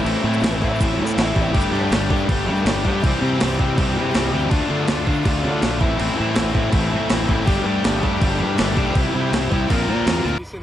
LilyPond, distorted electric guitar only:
\new Staff \with { instrumentName = "Distorted electric guitar" } { \time 4/4 \key c \mixolydian \tempo 4 = 162 <a, e a c' e'>8 <a, e a c' e'>8 <a, e a c' e'>8 <a, e a c' e'>8 <a, e a c' e'>8 <a, e a c' e'>8 <a, e a c' e'>8 <a, e a c' e'>8 | <g a d' g'>8 <g a d' g'>8 <g a d' g'>8 <g a d' g'>8 <g a d' g'>8 <g a d' g'>8 <g a d' g'>8 <g a d' g'>8 | <c e g c' g'>8 <c e g c' g'>8 <c e g c' g'>8 <c e g c' g'>8 <c e g c' g'>8 <c e g c' g'>8 <c e g c' g'>8 <c e g c' g'>8 | <d a d' f'>8 <d a d' f'>8 <d a d' f'>8 <d a d' f'>8 <d a d' f'>8 <d a d' f'>8 <d a d' f'>8 <a, e a c' e'>8 |
<a, e a c' e'>8 <a, e a c' e'>8 <a, e a c' e'>8 <a, e a c' e'>8 <a, e a c' e'>8 <a, e a c' e'>8 <a, e a c' e'>8 <a, e a c' e'>8 | <g a d' g'>8 <g a d' g'>8 <g a d' g'>8 <g a d' g'>8 <g a d' g'>8 <g a d' g'>8 <g a d' g'>8 <g a d' g'>8 | <c g c' e' g'>8 <c g c' e' g'>8 <c g c' e' g'>8 <c g c' e' g'>8 <bes c' f' bes'>8 <bes c' f' bes'>8 <bes c' f' bes'>8 <bes c' f' bes'>8 | }